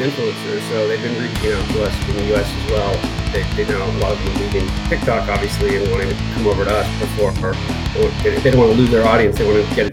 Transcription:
0.01 1.33 A2 medium
0.01 1.35 E3 loud
0.01 1.35 A3 loud
1.34 1.46 C#1 loud
1.34 2.67 C#2 medium
1.34 2.68 G#2 medium
1.34 2.69 C#3 medium
1.34 kick loud
1.34 china medium
1.34 crash loud
1.44 kick medium
1.52 1.63 C#1 medium
1.61 kick medium
1.69 1.80 C#1 medium
1.69 snare loud
1.69 china medium
1.86 1.96 C#1 loud
1.86 kick medium
1.94 kick medium
2.02 2.13 C#1 medium
2.02 kick loud
2.02 china medium
2.10 kick medium
2.19 2.30 C#1 medium
2.19 kick medium
2.35 2.46 G#1 loud
2.35 snare loud
2.35 china medium
2.53 2.63 C#1 loud
2.68 2.80 A1 medium
2.68 4.00 A2 medium
2.68 4.02 E3 medium
2.68 4.02 A3 loud
2.68 kick loud
2.68 china medium
2.77 kick medium
2.86 2.97 A1 loud
2.94 kick medium
3.03 3.13 A1 medium
3.03 snare loud
3.03 china medium
3.19 3.29 A1 loud
3.19 kick medium
3.27 kick loud
3.35 3.46 A1 medium
3.35 kick loud
3.35 china medium
3.43 kick medium
3.52 3.63 A1 loud
3.52 kick medium
3.68 3.80 A1 loud
3.68 snare loud
3.68 china medium
3.86 3.97 A1 medium
4.00 4.13 G#1 loud
4.00 5.34 G#2 medium
4.00 5.35 D#3 loud
4.00 5.36 G#3 loud
4.00 kick loud
4.00 china medium
4.10 kick medium
4.19 4.30 G#1 loud
4.27 kick medium
4.35 4.47 G#1 medium
4.35 snare loud
4.35 china medium
4.52 4.63 G#1 loud
4.52 kick loud
4.60 kick medium
4.68 4.80 G#1 medium
4.68 kick loud
4.68 china medium
4.77 kick medium
4.85 4.96 G#1 medium
4.85 kick medium
5.01 5.13 D#1 loud
5.01 snare loud
5.01 china medium
5.20 5.30 G#1 medium
5.35 5.47 A1 medium
5.35 6.68 A2 medium
5.35 6.69 E3 medium
5.35 6.69 A3 loud
5.35 kick loud
5.35 china medium
5.44 kick medium
5.52 5.63 A1 medium
5.61 kick medium
5.68 5.80 A1 medium
5.68 snare loud
5.68 china medium
5.85 5.96 A1 loud
5.85 kick medium
5.94 kick loud
6.02 6.13 A1 medium
6.02 kick loud
6.02 china medium
6.11 kick medium
6.19 6.30 A1 medium
6.19 kick medium
6.36 6.47 A1 loud
6.36 snare medium
6.52 6.63 A1 medium
6.52 floor tom loud
6.69 6.85 C#1 medium
6.69 6.85 C#2 medium
6.69 6.85 G#2 loud
6.69 6.86 C#3 loud
6.69 kick loud
6.69 crash loud
6.69 china medium
6.85 7.17 A1 loud
6.85 7.19 A2 medium
6.85 7.19 E3 loud
6.85 7.19 A3 loud
7.02 snare loud
7.02 china medium
7.18 7.35 C#1 medium
7.18 7.33 C#2 medium
7.18 7.33 G#2 medium
7.18 crash loud
7.35 7.52 C#1 medium
7.35 7.50 C#2 medium
7.35 7.50 G#2 medium
7.35 kick loud
7.35 china medium
7.52 7.68 C#1 loud
7.52 7.68 C#2 medium
7.52 7.69 G#2 medium
7.52 7.70 C#3 loud
7.68 7.85 E1 loud
7.68 7.85 E2 medium
7.68 7.86 B2 medium
7.68 7.86 E3 loud
7.68 snare loud
7.68 china medium
7.85 8.17 C#1 medium
7.85 8.19 C#2 medium
7.85 8.19 G#2 loud
7.85 8.20 C#3 medium
7.85 kick loud
8.02 kick loud
8.02 china medium
8.19 8.35 E1 loud
8.19 8.36 E2 loud
8.19 8.36 B2 loud
8.19 8.36 E3 loud
8.19 kick medium
8.36 8.52 C#1 medium
8.36 8.52 C#2 medium
8.36 8.52 G#2 loud
8.36 8.53 C#3 loud
8.36 snare loud
8.36 china medium
8.52 8.69 E1 loud
8.52 8.69 E2 loud
8.52 8.69 B2 loud
8.52 8.70 E3 loud
8.52 kick loud
8.69 8.85 F#1 medium
8.69 8.85 F#2 medium
8.69 8.86 C#3 medium
8.69 8.86 F#3 medium
8.69 china medium
8.85 9.02 C#1 loud
8.85 9.02 C#2 medium
8.85 9.03 G#2 loud
8.85 9.03 C#3 loud
8.85 kick loud
9.03 9.19 E1 loud
9.03 9.19 E2 medium
9.03 9.20 B2 medium
9.03 9.20 E3 medium
9.03 snare loud
9.03 china medium
9.20 9.35 C#1 medium
9.20 9.33 C#2 medium
9.20 9.34 G#2 medium
9.36 9.52 C#1 medium
9.36 9.52 C#2 loud
9.36 9.52 G#2 loud
9.36 9.53 C#3 loud
9.36 kick loud
9.36 china medium
9.52 9.84 A1 loud
9.52 9.85 A2 medium
9.52 9.86 E3 loud
9.52 9.86 A3 medium
9.70 snare loud
9.70 china medium

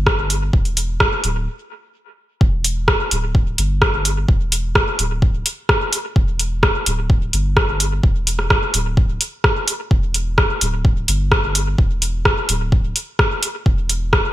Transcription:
0.00 0.50 G1 medium
0.07 kick loud
0.07 cross-stick medium
0.30 open hi-hat medium
0.53 1.09 E1 loud
0.53 kick loud
0.65 open hi-hat soft
0.77 open hi-hat medium
1.00 kick loud
1.00 cross-stick medium
1.24 1.47 D1 loud
1.24 open hi-hat medium
2.41 2.96 E1 loud
2.41 kick loud
2.64 open hi-hat medium
2.88 kick loud
2.88 cross-stick medium
3.11 3.55 D1 loud
3.11 open hi-hat medium
3.35 kick loud
3.58 4.25 G1 medium
3.58 open hi-hat medium
3.82 kick loud
3.82 cross-stick medium
4.05 open hi-hat medium
4.28 4.84 E1 loud
4.28 kick loud
4.52 open hi-hat medium
4.75 kick loud
4.75 cross-stick medium
4.99 5.42 D1 loud
4.99 open hi-hat medium
5.22 kick loud
5.46 open hi-hat medium
5.69 kick loud
5.69 cross-stick medium
5.93 open hi-hat medium
6.16 6.71 E1 loud
6.16 kick loud
6.39 open hi-hat medium
6.63 kick loud
6.63 cross-stick medium
6.86 7.30 D1 loud
6.86 open hi-hat medium
7.10 kick loud
7.33 8.00 G1 medium
7.33 open hi-hat medium
7.57 kick loud
7.57 cross-stick medium
7.80 open hi-hat medium
8.03 8.59 E1 loud
8.03 kick loud
8.27 open hi-hat medium
8.39 cross-stick soft
8.50 kick loud
8.50 cross-stick medium
8.74 9.17 D1 loud
8.74 open hi-hat medium
8.97 kick loud
9.21 open hi-hat medium
9.44 kick loud
9.44 cross-stick medium
9.68 open hi-hat medium
9.91 10.46 E1 loud
9.91 kick loud
10.14 open hi-hat medium
10.38 kick loud
10.38 cross-stick medium
10.61 11.05 D1 loud
10.61 open hi-hat medium
10.85 kick loud
11.08 11.75 G1 medium
11.08 open hi-hat medium
11.32 kick loud
11.32 cross-stick medium
11.55 open hi-hat medium
11.78 12.34 E1 loud
11.78 kick loud
12.02 open hi-hat medium
12.25 kick loud
12.25 cross-stick medium
12.49 12.92 D1 loud
12.49 open hi-hat medium
12.72 kick loud
12.96 open hi-hat medium
13.19 kick loud
13.19 cross-stick medium
13.43 open hi-hat medium
13.66 14.21 E1 loud
13.66 kick loud
13.89 open hi-hat medium
14.13 kick loud
14.13 cross-stick medium

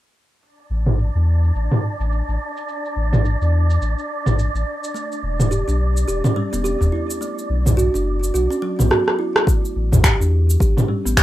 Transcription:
0.41 8.90 D4 medium
0.41 8.90 D5 medium
0.41 cabasa soft
0.59 cabasa soft
0.70 1.10 A1 medium
0.86 mid tom medium
0.86 cabasa medium
0.99 cabasa soft
1.15 1.51 E2 medium
1.15 cabasa soft
1.44 cabasa medium
1.55 1.68 A1 medium
1.55 cabasa medium
1.72 mid tom medium
1.72 cabasa soft
1.99 2.22 A1 medium
1.99 cabasa medium
2.12 cabasa soft
2.28 2.38 A1 medium
2.28 cabasa soft
2.57 cabasa medium
2.69 cabasa medium
2.85 cabasa soft
2.96 3.36 A1 medium
3.13 mid tom medium
3.13 cabasa medium
3.25 cabasa soft
3.41 3.78 E2 medium
3.41 cabasa soft
3.70 cabasa medium
3.81 3.95 A1 medium
3.81 cabasa medium
3.99 cabasa soft
4.26 4.48 A1 medium
4.26 mid tom medium
4.26 cabasa medium
4.39 cabasa soft
4.54 4.64 A1 medium
4.54 cabasa soft
4.84 cabasa medium
4.94 5.04 A3 medium
4.94 cabasa soft
5.12 cabasa soft
5.23 5.63 E1 medium
5.40 mid tom medium
5.40 cabasa medium
5.51 5.67 G4 medium
5.51 cabasa medium
5.68 6.04 B1 loud
5.68 5.79 D4 medium
5.68 cabasa soft
5.97 cabasa medium
6.08 6.21 E1 medium
6.08 6.23 G4 medium
6.08 cabasa medium
6.24 6.35 C#4 medium
6.24 mid tom medium
6.24 cabasa soft
6.36 6.46 G3 loud
6.53 6.75 E1 medium
6.53 6.64 B3 medium
6.53 cabasa medium
6.64 6.80 G4 medium
6.64 cabasa medium
6.81 6.90 E1 medium
6.81 udu loud
6.81 cabasa soft
6.92 7.08 E4 medium
7.10 cabasa medium
7.21 7.30 A3 medium
7.21 cabasa soft
7.39 cabasa soft
7.49 7.89 B1 medium
7.65 mid tom medium
7.65 udu medium
7.65 cabasa medium
7.77 7.93 F#4 loud
7.77 cabasa soft
7.94 8.31 F#1 loud
7.94 8.05 D4 medium
7.94 cabasa soft
8.24 cabasa medium
8.34 8.48 B1 medium
8.34 8.49 F#4 medium
8.34 cabasa medium
8.51 8.62 C#4 medium
8.51 cabasa soft
8.62 8.72 F#3 loud
8.79 8.91 B1 medium
8.79 8.90 B3 medium
8.79 mid tom medium
8.79 cabasa medium
8.91 9.07 F#4 medium
8.91 cross-stick medium
9.08 cross-stick medium
9.19 9.35 E4 medium
9.36 cross-stick medium
9.47 9.57 A3 medium
9.47 kick loud
9.47 cabasa medium
9.65 cabasa soft
9.76 10.16 A1 loud
9.92 mid tom medium
9.92 udu medium
9.92 cabasa medium
10.04 10.20 G4 medium
10.04 finger snap medium
10.04 kick loud
10.04 cabasa medium
10.20 10.57 E2 loud
10.20 10.31 D4 medium
10.20 cabasa soft
10.50 cabasa medium
10.60 10.74 A1 medium
10.60 10.75 G4 medium
10.60 kick loud
10.60 cabasa medium
10.77 10.88 C#4 medium
10.77 mid tom medium
10.77 cabasa soft
10.88 10.98 G3 loud
11.05 11.22 A1 medium
11.05 11.17 B3 medium
11.05 cabasa medium
11.17 11.22 G4 medium
11.17 finger snap medium
11.17 kick medium
11.17 cabasa medium

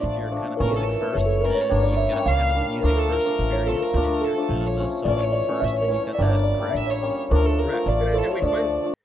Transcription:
0.00 0.37 A1 medium
0.00 0.30 F3 medium
0.00 0.11 A3 medium
0.00 0.11 D4 medium
0.00 0.28 D5 medium
0.00 0.33 D5 medium
0.31 0.65 F3 medium
0.31 0.46 A3 medium
0.31 0.46 D4 medium
0.55 0.99 E3 medium
0.55 0.80 A3 medium
0.55 0.73 A#4 medium
0.55 0.59 C#5 soft
0.60 0.94 A1 loud
0.60 0.81 C#4 medium
0.60 0.73 A#4 medium
0.71 0.87 A4 medium
0.76 1.18 A4 medium
0.85 1.15 A#4 medium
1.01 1.42 E3 medium
1.01 1.22 A3 medium
1.01 1.23 E4 medium
1.14 1.49 F#1 medium
1.14 1.29 C#5 medium
1.14 1.46 C#5 medium
1.26 1.42 A4 medium
1.41 1.76 E3 medium
1.41 1.57 A3 medium
1.41 1.57 C#4 medium
1.41 1.57 A#4 medium
1.41 1.62 A#4 medium
1.55 1.69 C#5 medium
1.61 1.73 C#5 medium
1.69 2.05 G1 medium
1.69 2.11 G3 medium
1.69 1.92 A#3 medium
1.69 1.92 D4 medium
1.69 1.83 C#5 medium
1.69 2.29 C#5 medium
1.83 1.98 D5 medium
1.97 2.20 E5 medium
2.12 2.54 G3 medium
2.12 2.34 A#3 medium
2.12 2.34 C#4 medium
2.20 2.27 G5 medium
2.26 2.60 C#2 medium
2.26 2.65 F5 medium
2.26 2.69 F5 medium
2.55 2.88 G3 medium
2.55 2.69 A#3 medium
2.55 2.69 D4 medium
2.81 3.17 D2 medium
2.81 3.23 F3 medium
2.81 3.04 A3 medium
2.81 3.04 D4 medium
2.81 2.96 A#4 medium
2.85 3.00 A#4 medium
2.96 3.11 A4 medium
2.96 3.13 A4 medium
3.11 3.54 A#4 medium
3.11 3.69 A#4 medium
3.24 3.66 F3 medium
3.24 3.46 A3 medium
3.24 3.46 D4 medium
3.39 3.72 A1 medium
3.53 3.67 C#5 medium
3.67 3.94 F3 medium
3.67 3.81 A3 medium
3.67 3.81 F4 medium
3.67 3.81 A4 medium
3.67 3.84 A4 medium
3.80 4.24 A#4 medium
3.80 4.25 A#4 medium
3.94 4.28 D2 loud
3.94 4.35 F3 medium
3.94 4.16 A3 medium
3.94 4.16 D4 medium
4.21 4.74 A4 medium
4.21 4.68 A4 medium
4.37 4.77 F3 medium
4.37 4.58 A3 medium
4.37 4.58 D4 medium
4.49 4.83 A#1 medium
4.66 4.79 C#5 medium
4.78 5.11 F3 medium
4.78 4.93 A3 medium
4.78 4.93 C#4 medium
5.05 5.39 A1 loud
5.05 5.47 E3 medium
5.05 5.27 A3 medium
5.05 5.28 C#4 medium
5.05 5.18 D5 loud
5.05 5.23 D5 medium
5.17 5.32 C#5 medium
5.21 5.65 C#5 medium
5.32 5.62 D5 medium
5.48 5.88 E3 medium
5.48 5.69 A3 medium
5.48 5.70 C#4 medium
5.60 5.96 A1 medium
5.60 5.76 E5 medium
5.60 5.77 E5 medium
5.73 5.81 C#5 medium
5.79 5.89 A#4 medium
5.79 5.91 C#5 medium
5.89 6.23 E3 medium
5.89 6.04 A3 medium
5.89 6.05 C#4 medium
5.89 6.03 C#5 medium
5.93 6.05 C#5 medium
6.13 6.30 D5 medium
6.13 6.22 E5 medium
6.18 6.52 G1 loud
6.18 6.58 G3 medium
6.18 6.39 A#3 medium
6.18 6.40 D4 medium
6.18 6.78 D5 medium
6.29 6.44 C#5 medium
6.44 6.74 D5 medium
6.60 7.01 G3 medium
6.60 6.81 A#3 medium
6.60 6.82 D4 medium
6.70 6.85 E5 medium
6.75 7.08 A1 medium
6.75 6.92 E5 medium
6.87 7.14 C#5 medium
6.87 7.17 C#5 medium
7.02 7.36 G3 medium
7.02 7.17 A#3 medium
7.02 7.17 C#4 medium
7.30 7.65 D2 loud
7.30 7.71 F3 medium
7.30 7.52 A3 medium
7.30 7.52 D4 medium
7.30 7.46 A#4 medium
7.34 7.47 A#4 medium
7.45 7.60 A4 medium
7.58 7.89 A#4 medium
7.58 7.85 A#4 medium
7.72 8.12 F3 medium
7.72 7.94 A3 medium
7.72 7.94 F4 medium
7.86 8.20 A1 loud
7.86 8.00 D5 medium
7.86 8.19 D5 medium
8.01 8.14 A#4 medium
8.13 8.41 F3 medium
8.13 8.29 A3 medium
8.13 8.29 E4 medium
8.13 8.27 A4 medium
8.18 8.32 A4 medium
8.27 8.41 C#5 medium
8.27 8.44 C#5 medium
8.42 8.76 D2 medium
8.42 8.83 F3 medium
8.42 8.64 A3 medium
8.42 8.64 D4 medium
8.42 8.94 D5 medium
8.47 8.94 D5 medium
8.84 8.94 F3 medium
8.84 8.94 A3 medium
8.84 8.94 D4 medium

